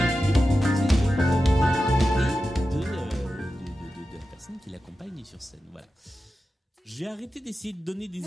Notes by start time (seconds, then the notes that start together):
Already playing: D#3 F3 A#3 C4 D4 D#4 F4 A#4 F5
0.09 muted clean electric guitar stroke, closed hi-hat
0.22 G1, muted clean electric guitar stroke, closed hi-hat
0.35 F3 C4 D4 D#4 A#4, muted clean electric guitar stroke, kick, closed hi-hat
0.49 G1, muted clean electric guitar stroke, closed hi-hat
0.62 G2 D#4 F4 A#4, clap, closed hi-hat
0.76 D#4 F4 A#4, closed hi-hat
0.90 G1, muted clean electric guitar stroke, kick, snare, clap
1.04 D#4 F4 A#4, closed hi-hat
1.17 F1 F#3 C4 D#4 F4 F#4 A4 A5, open hi-hat
1.32 closed hi-hat
1.46 muted clean electric guitar stroke, kick, closed hi-hat
1.60 D#4 F#4 A4, closed hi-hat
1.73 D#4 F#4 A4, closed hi-hat
1.87 C2, muted clean electric guitar stroke, closed hi-hat
2.00 muted clean electric guitar stroke, kick, snare, clap
2.14 C2 D#4 F#4 C5, closed hi-hat
2.29 closed hi-hat
2.42 A1, muted clean electric guitar stroke, closed hi-hat
2.55 F#3 C4 D#4 F4 A4, muted clean electric guitar stroke, kick, closed hi-hat
2.70 F1, muted clean electric guitar stroke, closed hi-hat
2.83 F2 D#4 F#4 A4, clap, closed hi-hat
2.97 D#4 F#4 A4, closed hi-hat
3.11 C2, kick, snare, clap
3.25 D#4 F#4 A4, closed hi-hat
3.38 F1 G3 A#3 D4 F4 G4 A4 A#4 A#5, open hi-hat
3.46 A#4
3.53 closed hi-hat
3.66 muted clean electric guitar stroke, kick, closed hi-hat
3.80 D4 G4 A#4, closed hi-hat
3.94 D4 G4 A#4, closed hi-hat
4.09 A#1, closed hi-hat
4.20 muted clean electric guitar stroke, kick, snare, clap
4.35 A#1 D4 G4 C5, closed hi-hat
4.50 closed hi-hat
4.63 G1, muted clean electric guitar stroke, closed hi-hat
4.76 G3 A#3 D4 F4 A#4, muted clean electric guitar stroke, kick, closed hi-hat
4.91 F1, muted clean electric guitar stroke, closed hi-hat
5.03 F2 D4 G4 A#4 F5, clap, closed hi-hat
5.17 D4 G4 A#4 D#5, kick, snare, closed hi-hat
5.31 F2 D5, muted clean electric guitar stroke, kick, snare, clap
5.45 D4 G4 A#4, high tom
5.58 D#1 G3 A#3 D4 F4 G4 A#4 C5, mid tom
5.72 E1, muted clean electric guitar stroke, floor tom